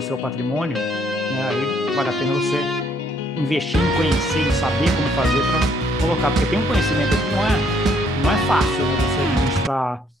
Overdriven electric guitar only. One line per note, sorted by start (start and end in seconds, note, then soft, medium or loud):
3.74 3.91 F#3 medium
3.74 3.92 C#4 medium
3.74 3.93 F4 medium
3.74 3.94 A#4 medium
3.92 4.29 F#3 medium
3.92 4.30 C#4 medium
3.92 4.30 F4 medium
3.92 4.31 A#4 medium
4.30 4.66 F#3 medium
4.30 4.67 C#4 medium
4.30 4.68 F4 medium
4.30 4.69 A#4 medium
4.67 4.96 F#3 medium
4.67 4.96 C#4 medium
4.67 4.96 F4 medium
4.67 4.95 A#4 medium
4.96 5.24 F#3 medium
4.96 5.25 C#4 medium
4.96 5.25 F4 medium
4.96 5.24 A#4 medium
5.24 5.43 B2 medium
5.24 5.43 D#3 medium
5.24 5.41 F#3 medium
5.24 5.42 B3 medium
5.24 5.43 D#4 medium
5.24 5.44 B4 loud
5.42 5.80 F#3 medium
5.42 5.80 B3 medium
5.42 5.81 D#4 medium
5.42 5.81 B4 medium
5.80 6.18 B2 medium
5.80 6.47 D#3 medium
5.80 6.16 F#3 loud
5.80 6.17 B3 medium
5.80 6.19 D#4 medium
5.80 6.19 B4 loud
6.17 6.45 F#3 medium
6.17 6.46 B3 medium
6.17 6.45 D#4 medium
6.17 6.44 B4 medium
6.45 6.74 B2 medium
6.45 6.74 D#3 medium
6.45 6.74 F#3 medium
6.45 6.75 B3 medium
6.45 6.74 D#4 medium
6.45 6.74 B4 medium
6.74 6.93 G#2 medium
6.74 6.93 D#3 medium
6.74 6.91 F#3 medium
6.74 6.92 C4 loud
6.74 6.93 F#4 medium
6.74 6.94 G#4 medium
6.92 7.30 F#3 medium
6.92 7.30 C4 medium
6.92 7.31 F#4 medium
6.92 7.31 G#4 medium
7.29 7.67 G#2 medium
7.29 7.68 D#3 medium
7.29 7.67 F#3 loud
7.29 7.67 C4 medium
7.29 7.69 F#4 loud
7.29 7.69 G#4 loud
7.67 7.96 F#3 medium
7.67 7.95 C4 medium
7.67 7.95 F#4 medium
7.67 7.94 G#4 medium
7.96 8.25 G#2 medium
7.96 8.25 D#3 medium
7.96 8.22 F#3 medium
7.96 8.24 C4 medium
7.96 8.24 F#4 medium
7.96 8.24 G#4 medium
8.23 8.40 F#3 medium
8.23 8.41 C#4 medium
8.23 8.43 F4 medium
8.23 8.44 A#4 medium
8.41 8.79 F#3 medium
8.41 8.80 C#4 medium
8.41 8.81 A#4 medium
8.79 9.16 F#3 medium
8.79 9.17 C#4 loud
8.79 9.19 A#4 medium
9.17 9.46 F#3 medium
9.17 9.46 C#4 medium
9.17 9.45 F4 medium
9.17 9.44 A#4 medium
9.46 9.67 F#3 medium
9.46 9.67 C#4 medium
9.46 9.67 F4 medium
9.46 9.67 A#4 medium